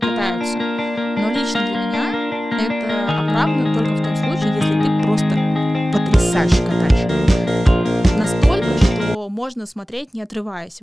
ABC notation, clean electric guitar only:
X:1
M:4/4
L:1/16
Q:1/4=157
K:Bbmix
V:1 name="Clean electric guitar"
[B,F]2 B,2 D2 B,2 D2 B,2 D2 B,2 | [B,F]2 B,2 D2 B,2 D2 B,2 D2 B,2 | [E,A]2 A,2 C2 A,2 C2 A,2 C2 A,2 | [E,A]2 A,2 C2 A,2 C2 A,2 C2 A,2 |
[F,F]2 B,2 D2 B,2 D2 B,2 D2 B,2 | [F,F]2 B,2 D2 B,2 D2 B,2 C D B,2 |]